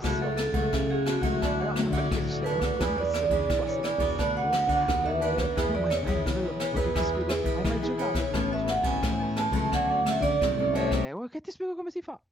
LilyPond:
<<
  \new Staff \with { instrumentName = "Vibraphone" } { \time 4/4 \key a \major \tempo 4 = 87 fis'16 a'16 a'8. gis'16 fis'2 b'8~ | b'16 d''16 d''8. cis''16 d''8. fis''16 fis''8. e''16 b'8~ | b'16 d''16 cis''4 cis''16 b'4~ b'16 r8 cis''8~ | cis''16 e''16 fis''16 gis''8. a''8 fis''8 e''16 d''8. cis''8 | }
  \new Staff \with { instrumentName = "Cavaquinho" } { \time 4/4 \key a \major <e' a' cis'' fis''>16 <a' cis'' fis''>8 <a' cis'' fis''>16 r16 <a' cis'' fis''>16 <e' a' cis'' fis''>16 <a' cis'' fis''>16 <e' a' d'' fis''>16 <a' d'' fis''>16 r16 <a' d'' fis''>8 <a' d'' fis''>16 <e' a' d'' fis''>16 <a' d'' fis''>16 | <e' gis' b' d''>16 <gis' b' d''>8 <gis' b' d''>16 r16 <gis' b' d''>16 <e' gis' b' d''>16 <gis' b' d''>16 <d' b' d'' fis''>16 <b' d'' fis''>16 r16 <b' d'' fis''>8 <b' d'' fis''>16 <d' b' d'' fis''>16 <b' d'' fis''>16 | <e' gis' b' e''>16 <gis' b' e''>8 <gis' b' e''>16 r16 <gis' b' e''>16 <e' gis' b' e''>16 <gis' b' e''>16 <e' gis' b' e''>16 <gis' b' e''>16 r16 <gis' b' e''>8 <gis' b' e''>16 <e' gis' b' e''>16 <gis' b' e''>16 | <a' b' cis'' a''>16 <b' cis'' a''>8 <b' cis'' a''>16 r16 <b' cis'' a''>16 <a' b' cis'' a''>16 <b' cis'' a''>16 <fis' a' cis'' d''>16 <a' cis'' d''>16 r16 <a' d''>8 <a' cis'' d''>16 <fis' a' cis'' d''>16 <a' cis'' d''>16 | }
  \new Staff \with { instrumentName = "Nylon-string guitar" } { \time 4/4 \key a \major << { <fis a e'>8 r16 <fis a e'>4 <fis a e'>8. <fis a e'>8 <fis a e'>4 | <b d' gis'>8 r16 <b d' gis'>4 <b d' fis'>8. <b d' fis'>8 <b d' fis'>4 | <b e' gis'>8. <b e' gis'>4 <b e' gis'>8. <b e' gis'>8 <b e' gis'>16 <b e' gis'>8. | <e b cis'>8 r16 <e b cis'>4 <fis a cis'>8. <fis a cis'>8 <fis a cis'>16 <fis a cis'>8. | } \\ { cis4 cis4 d4 a,4 | e4 b,4 d4 d4 | e4 b,4 e4 b,4 | a,4 e4 d4 a,4 | } >> }
  \new Staff \with { instrumentName = "Fingered electric bass" } { \clef bass \time 4/4 \key a \major cis,8. cis,16 cis8. cis,16 d,8. d16 d,4 | e,8. e,16 e8. e,16 d,8. d16 dis,4 | e,8. e,16 e8. e,16 e,8. e16 e4 | a,,8. a,,16 a,8. cis,16 d,8. d16 c,4 | }
  \new DrumStaff \with { instrumentName = "Drums" } \drummode { \time 4/4 <bd cymr ss>8 <cymr ss>16 <bd cymr>16 <bd cymr ss>8 <cymr ss>16 <bd cymr>16 <bd cymr ss>8 <cymr ss>16 <bd cymr>16 <bd cymr ss>8 cymr16 <bd cymr ss>16 | <bd cymr ss>8 <cymr ss>16 <bd cymr>16 <bd cymr ss>8 <cymr ss>16 <bd cymr>16 <bd cymr ss>8 <cymr ss>16 <bd cymr>16 <bd cymr ss>8 cymr16 <bd cymr ss>16 | <bd cymr ss>8 <cymr ss>16 <bd cymr>16 <bd cymr ss>8 <cymr ss>16 <bd cymr>16 <bd cymr ss>8 <cymr ss>16 <bd cymr>16 <bd cymr ss>8 cymr16 <bd cymr ss>16 | <bd cymr ss>8 <cymr ss>16 <bd cymr>16 <bd cymr ss>8 <cymr ss>16 <bd cymr>16 <bd cymr ss>8 <cymr ss>16 <bd cymr>16 <bd cymr ss>8 cymr16 <bd cymr ss>16 | }
>>